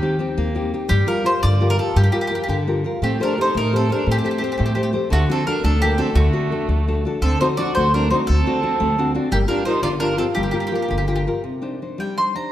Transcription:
Already playing: D#3 G4
0.02 C4 D#4 G4
0.19 C4 D#4 G4
0.38 D#2 A#3
0.55 C4 D#4 G4
0.74 C4 D#4 G4
0.89 G2 G3 G4
1.07 F4 G4 A#4
1.24 F4 G4 A#4 C5
1.42 G2 D3 D5
1.61 F4 G4 A#4
1.70 A#4
1.79 F4 G4 A4 A#4
1.96 G2 G3 G4
2.04 G4
2.12 F4 G4 A#4
2.21 G4
2.27 F4 G4
2.31 G4 A#4
2.44 G4
2.48 G2 D3 G4
2.67 F4 G4 A#4
2.84 F4 G4 A#4
3.02 A2 A3 C4 G4
3.20 D4 G4 A4 A#4 C5
3.37 D#4 G4 A4 C5
3.54 A2 A3 D#4 A#4
3.72 G4 A4 C5
3.77 C4
3.89 G4 A4 A#4 C5
3.95 D4
4.06 A2 A3 C4
4.11 G4
4.18 G4
4.24 G4 A4 C5
4.31 G4
4.38 G4 A4 C5
4.44 G4
4.52 G4
4.58 A2 A3 G4
4.66 G4
4.75 G4 A4 C5
4.83 G4
4.93 G4 A4 C5
5.10 D2 D3 A3 F#4
5.29 C4 D4 F#4 A4
5.46 D4 F#4 A4 A#4
5.64 D2 A3 D4 A4
5.82 A#3 D4 F#4 G4 A4
5.98 C4 D4 F#4 A4
6.14 D2 D3 A3 F#4
6.33 D4 F#4 A4
6.51 D4 F#4 A4
6.68 D2 A3
6.88 D4 F#4 A4
7.05 D4 F#4 A4
7.22 D2 D3 C4 A4
7.41 C4 D4 D#4 F#4 C5
7.57 C4 D4 F#4 D5
7.75 D2 A3 F#4 C5
7.94 C4 D4 F#4 A#4
8.10 C4 D4 D#4 F#4 C5
8.27 D2 D3 C4 A4
8.46 C4 D4 F#4
8.63 C4 D4 F#4
8.80 D2 A3
8.98 C4 D4 F#4 F#5
9.15 C4 D4 F#4 D5
9.31 G1 G3 A#3 G4
9.48 D4 F4 G4 A#4
9.65 D#4 F4 G4 A#4 C5
9.83 G1 D3 F4 D5
10.00 D4 F4 G4 A#4
10.17 C4 F4 G4 A4 A#4
10.35 G1 G3 A#3 G4
10.43 G4
10.51 F4 G4 A#4
10.60 G4
10.67 G4
10.72 F4 G4 A#4
10.82 G4
10.88 G1 D3 G4
10.98 G4
11.07 F4 G4 A#4
11.16 G4
11.27 F4 G4 A#4
11.44 C3
11.62 D4 D#4 C5
11.82 D4 D#4 C5
11.98 G3 G5
12.17 D4 D#4 C5 C6
12.35 D4 D#4 C5 A#5

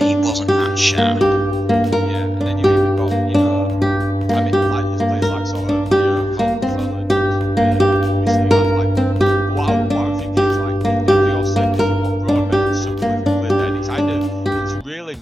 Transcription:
0.01 G2 D4
0.48 G4
0.98 A#3
1.21 G4
1.69 A#3
1.92 A#4
2.41 D4
2.64 G4
3.11 A#3
3.34 D4
3.82 G4
4.29 A#3
4.53 G4
5.00 A#3
5.22 A#4
5.69 D4
5.91 G4
6.39 A#3
6.62 G2 C4
7.10 G4
7.57 A#3
7.80 G4
8.27 A#3
8.51 A#4
8.97 C4
9.21 G4
9.68 A#3
9.90 G2 D4
10.37 G4
10.85 A#3
11.08 G4
11.56 A#3
11.79 A#4
12.28 D4
12.52 G4
13.02 A#3
13.25 G2 D4
13.50 G4
13.98 D4
14.46 G4

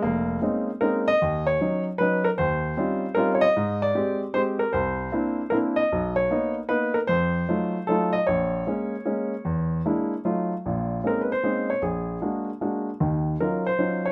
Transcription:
0.02 F1 A#3
0.42 G#3 A#3 C4 C#4 D#4
0.81 G#3 A#3 C4 C#4 D#4 A#4
1.08 D#5
1.22 D#2
1.47 C#5
1.61 F#3 C#4 D#4
1.98 F#3 C#4 D#4 B4
2.24 A#4
2.38 D#2 C5
2.77 G3 C4 C#4 D#4 F4
3.15 G3 C4 C#4 D#4 F4 A#4
3.35 C#5
3.41 D#5
3.57 G#2
3.82 D5
3.95 G#3 C4 G4
4.34 G#3 C4 G4 C5
4.59 A#4
4.73 C2 C5
5.12 A#3 C4 D4 E4
5.50 A#3 C4 D4 E4 A#4
5.76 D#5
5.92 B1
6.16 C#5
6.31 A#3 B3 D#4
6.69 A#3 B3 D#4 B4
6.94 A#4
7.07 F2 C5
7.49 F#3 A3 D#4 F4
7.87 F#3 A3 D#4 F4 A4
8.13 D#5
8.27 A#1 C#5
8.67 G#3 A#3 C#4
9.05 G#3 A#3 C#4
9.45 E2
9.86 G#3 A#3 D4 E4
10.25 F#3 A3 D#4 F4
10.66 A#1 A#2
11.04 G#3 A#3 C4 C#4 D#4 A#4
11.21 B4
11.32 C5
11.43 G#3 A#3 C4 C#4 D#4
11.70 C#5
11.82 A#1 G#4
12.22 G#3 A#3 D4 F#4
12.61 G#3 A#3 D4 F#4
13.00 D#2 D#3
13.40 F#3 C#4 D#4 F4 A#4
13.66 C5
13.79 F#3 C#4 D#4 F4
14.06 C#5

